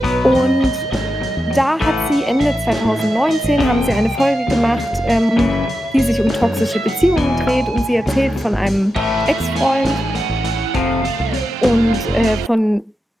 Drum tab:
CC |------|------|------|------|
HH |xxxxxx|xxxxxx|xxxxxx|xxxxxx|
SD |---o--|---o--|---o--|---o--|
BD |o-o---|o-----|o-----|o-----|

CC |------|x-----|------|
HH |xxxxxx|-xxxxx|xxxxxx|
SD |---o--|---o--|---o--|
BD |o-o---|o-----|o-----|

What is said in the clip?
Und da hat sie Ende 2019 haben sie eine Folge gemacht, ähm, die sich um toxische Beziehungen dreht und sie erzählt von einem Ex-Freund und äh, von